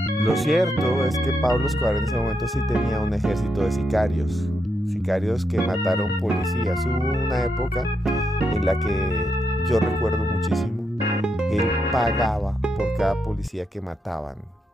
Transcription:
0.06 G#2 C#5
0.29 D#3 A#3 C#4 F#4
0.41 A#2 C#5
0.64 C5
0.76 F#2 D#3 A#3 C#4 F#4 C#5
1.12 D#2 C#5
1.48 C2 A#4
1.73 A#4
1.82 C#2
2.08 G#4
2.18 A#1
2.40 A#1
2.53 C2
2.75 G#3 C#4 F4
2.88 C#2
3.23 A#1 G#3 C#4 F4
3.59 C#2 G#3 C#4 F4
3.94 D#2
4.30 F2
4.65 G#2
5.00 F#2
5.36 F2
5.58 F#3 A#3 C#4 F4 C#5
5.70 G#2 A#4
6.06 F#2 A#4
6.29 F3 A3 D#4 F#4 G#4
6.41 F2 A4
6.66 F4
6.77 D#2
7.01 F#4
7.12 C2 A4
7.35 F4
7.47 A1
7.72 F#4
7.82 A#1 G#4
8.06 G#3 C#4 F4 G#4
8.18 G#1
8.41 D#3 A#3 C#4 F#4 A#4
8.53 D#2 F#4
8.89 C#2 G#4
9.11 A4
9.25 C2
9.59 E2
9.81 F3 A3 D#4 F#4
9.94 D#2
10.29 F2
10.51 G#3 C#4 F4
10.64 A#2
10.98 G#2 C4 C#4 F4 G#4 A#4
11.24 G#4
11.34 F2
11.39 C5
11.58 C4 C#4 F4 G#4 A#4
11.70 D#2
11.91 D#2
12.04 C#2 C4 C#4 F4 G#4 A#4
12.40 C2
12.64 G#4
12.76 A#1 C5
12.99 A#4
13.11 G#1

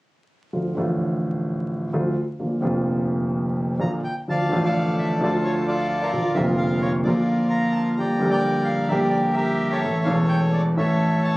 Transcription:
0.53 D2 D3 F3 A3 F4
0.75 A1 A2 D3 F3 A3
0.79 F4
1.93 D2 D3 F3 A3 F4
2.39 A#1 A#2 D3 F3 A#3 F4
2.61 F1 F2 D3 F3 A#3
2.65 F4
3.79 A#1 A#2 D3 F3 A#3 F4 A#5
4.04 G5
4.28 D2 D3 F3 A3 F4 D5 F5 A5
4.49 A1 A2 D3 F3 A3
4.54 F4
4.64 A4 D5 F5
4.99 E5
5.20 D2 D3 F3 A3 F4 A4 D5
5.44 C#5
5.67 F4 A4 D5
6.00 F4 A#4 D5
6.12 A#1 A#2 D3 F3 A#3 F4
6.35 F1 F2 D3 F3 A#3 E5
6.39 F4
6.58 F5
6.82 C#5
7.03 A#1 A#2 D3 F3 A#3 F4 A#4 D5
7.08 F4
7.50 A#5
7.72 A5
7.96 A#1 A#2 D3 G3 A#3 G4 D5 G5 A#5
8.19 A#1 A#2 D3 G3 A#3 G4
8.31 A#4 D5 G5
8.64 F5
8.88 A#1 A#2 D3 G3 A#3 G4 A#4 E5
8.93 G4
9.10 D5
9.34 G4 A#4 E5
9.69 A4 C#5 E5
9.84 A1 A2 E3 A3 C#4 A4
10.04 E1 E2 E3 A3 C#4 A4 F5
10.29 G5
10.53 D5
10.75 A1 A2 E3 A3 C#4 A4 C#5 E5
10.79 A4
11.25 A5

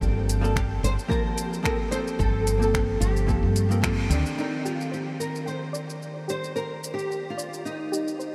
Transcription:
Already playing: F3 A#3 C4 G4 A4 G5
0.01 G1, kick, shaker
0.29 closed hi-hat, shaker
0.41 F3 A#3 C4 A4, shaker
0.56 G4, finger snap, kick, shaker
0.83 G1 C5, closed hi-hat, shaker
0.99 shaker
1.08 F3 A#3 C4 A#4 A5, kick, shaker
1.38 closed hi-hat, shaker
1.53 shaker
1.63 F3 A#3 C4 A4 A#4, finger snap, kick, shaker
1.88 F3 A#3 C4 C5, closed hi-hat, shaker
1.94 A4
2.08 shaker
2.19 G1 A4, kick, shaker
2.47 closed hi-hat, shaker
2.58 F3 A#3 C4
2.62 A4, shaker
2.74 finger snap, kick, shaker
3.00 G1 G4, closed hi-hat, shaker
3.17 shaker
3.27 F3 A#3 C4 A4, kick, shaker
3.43 G2
3.56 closed hi-hat, shaker
3.69 F3 A#3 C4 A#4, shaker
3.82 F3 A#3 C4 A4, finger snap, kick, shaker
4.09 D2 D#3 C4 D4 D5, closed hi-hat, shaker
4.26 shaker
4.35 D#3 C4 D#4 D5, shaker
4.41 A#4
4.65 F4 G4, shaker
4.81 shaker
4.92 G4 C5, shaker
5.20 A#4, shaker
5.36 shaker
5.46 C5 G5, shaker
5.73 D5, shaker
5.90 shaker
6.02 shaker
6.28 G4 C5, shaker
6.44 shaker
6.55 A#4 C5, shaker
6.84 shaker
6.94 G4
6.99 shaker
7.10 G5, shaker
7.30 F4
7.37 D5, shaker
7.54 shaker
7.65 D#4, shaker
7.92 G4, shaker
8.08 shaker
8.19 C5, shaker

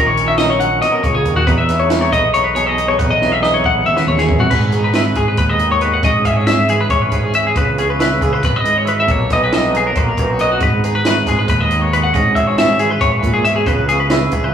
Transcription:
Already playing: A#1 D#3
0.00 D#4
0.06 C#5
0.17 C#4, closed hi-hat
0.28 E5
0.38 F#3 D#4 D#5, snare, closed hi-hat
0.50 C#5
0.60 C#4 F#5, closed hi-hat
0.82 B2 D#5, snare, closed hi-hat
0.92 A#4
1.03 C#2 C#3 C#5, kick, closed hi-hat
1.15 G#4
1.25 D#2 D#3, kick, closed hi-hat
1.36 F#4
1.47 E2 D#4 B4, kick, closed hi-hat
1.58 E5
1.69 B3, snare, closed hi-hat
1.80 C#5
1.90 E3 D#4 B4, snare, closed hi-hat
2.01 C#5
2.11 B1 B3 D#5, kick, closed hi-hat
2.34 D#4 C#5, closed hi-hat
2.44 B4
2.55 B2 G#4 C#5, closed hi-hat
2.66 D#5
2.78 D#4, closed hi-hat
2.88 C#5
2.99 B1 E2 D#4 B4, kick, closed hi-hat
3.10 D#5
3.21 B3, snare
3.32 E5
3.42 E3 D#4 D#5, snare
3.54 C#5
3.64 B3 F#5, kick
3.86 E5, mid tom
3.97 B4, snare
4.07 D#2 E2 C#5, mid tom
4.18 G#4, snare
4.28 E2 F#2, kick
4.39 F#4, floor tom
4.50 G#1 G#2 B3 B4, kick, crash
4.72 D#4 G#4, closed hi-hat
4.84 B4
4.93 E4 B4, snare, closed hi-hat
5.05 F#4
5.15 G#1 G#3 G#4, kick, closed hi-hat
5.28 B4
5.37 D#2 B3 B4, kick, closed hi-hat
5.50 D#5
5.59 D#3 D#4, closed hi-hat
5.72 C#5
5.81 F#4 B4, closed hi-hat
5.94 F#5
6.03 G#1 G#2 C#4 D#5, kick, closed hi-hat
6.25 G#1 G#4 E5, kick, closed hi-hat
6.37 C#5
6.47 G#4 E5, snare, closed hi-hat
6.69 E3 G#4, closed hi-hat
6.81 B4
6.90 G#1 C#4 C#5, kick, closed hi-hat
7.02 B4
7.12 G#1 G#2 G#4, kick, closed hi-hat
7.24 G#4
7.33 G#4 E5, closed hi-hat
7.47 G#4
7.56 C#2 C#3 B3 B4, kick, closed hi-hat
7.78 C#4 G#4, closed hi-hat
7.90 B4
7.99 E4 B4, snare, closed hi-hat
8.21 C#2 E3 G#4, kick, closed hi-hat
8.33 B4
8.43 G#1 B3 B4, kick, closed hi-hat
8.56 D#5
8.64 G#2 B3, closed hi-hat
8.75 C#4 C#5
8.85 E4 B4, closed hi-hat
9.00 E5
9.06 B1 B2 A#3, kick, closed hi-hat
9.11 C#5
9.29 B1 D#4 D#5, kick, snare, closed hi-hat
9.44 B4
9.51 E4 D#5, snare, closed hi-hat
9.62 F#4
9.74 F#3 G#4, closed hi-hat
9.87 A#4
9.95 B1 A#3 B4, kick, closed hi-hat
10.09 A#4
10.17 B1 F#2 D#4, kick, closed hi-hat
10.30 F#4
10.39 F#4 D#5, closed hi-hat
10.51 F#4
10.60 G#1 G#2 B3 B4, kick, closed hi-hat
10.84 D#4 G#4, closed hi-hat
10.95 B4
11.05 F#4 B4, snare, closed hi-hat
11.26 G#1 G#3 G#4, kick, snare, closed hi-hat
11.39 B4
11.48 D#2 B3 B4, kick, closed hi-hat
11.61 D#5
11.71 D#3 D#4, closed hi-hat
11.81 C#5
11.93 F#4 B4, closed hi-hat
12.04 F#5
12.14 G#1 G#2 C#4 D#5, kick, closed hi-hat
12.35 G#1 G#4 E5, kick, closed hi-hat
12.47 C#5
12.58 G#4 E5, snare, closed hi-hat
12.79 E3 G#4, closed hi-hat
12.90 B4
13.01 G#1 G#2 C#5, kick, closed hi-hat
13.12 B4
13.23 G#2 A#2, kick, closed hi-hat
13.34 G#4
13.45 B2 E5, closed hi-hat
13.56 G#4
13.66 C#2 C#3 B3 B4, kick, closed hi-hat
13.89 C#4 G#4, closed hi-hat
14.00 B4
14.10 E4 B4, snare, closed hi-hat
14.31 C#2 E3 G#4, kick, closed hi-hat
14.44 B4

